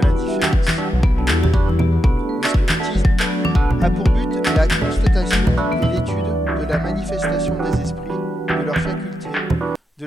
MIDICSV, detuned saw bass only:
0, 0, Header, 1, 2, 480
1, 0, Start_track
1, 0, Key_signature, 1, "minor"
1, 0, Tempo, 504202
1, 25, Time_signature, 4, 2, 24, 8
1, 9287, End_track
2, 0, Start_track
2, 0, Title_t, "Detuned saw bass"
2, 0, Program_c, 0, 39
2, 24, Note_on_c, 0, 40, 97
2, 111, Note_off_c, 0, 40, 0
2, 882, Note_on_c, 0, 35, 97
2, 1223, Note_on_c, 0, 40, 90
2, 1237, Note_off_c, 0, 35, 0
2, 1883, Note_off_c, 0, 40, 0
2, 1940, Note_on_c, 0, 35, 99
2, 2029, Note_off_c, 0, 35, 0
2, 2804, Note_on_c, 0, 30, 101
2, 2866, Note_off_c, 0, 30, 0
2, 3380, Note_on_c, 0, 35, 98
2, 3546, Note_off_c, 0, 35, 0
2, 3626, Note_on_c, 0, 30, 86
2, 3712, Note_off_c, 0, 30, 0
2, 3862, Note_on_c, 0, 35, 98
2, 3950, Note_off_c, 0, 35, 0
2, 4722, Note_on_c, 0, 30, 98
2, 4785, Note_off_c, 0, 30, 0
2, 5064, Note_on_c, 0, 30, 99
2, 5151, Note_off_c, 0, 30, 0
2, 5203, Note_on_c, 0, 35, 84
2, 5304, Note_off_c, 0, 35, 0
2, 9287, End_track
0, 0, End_of_file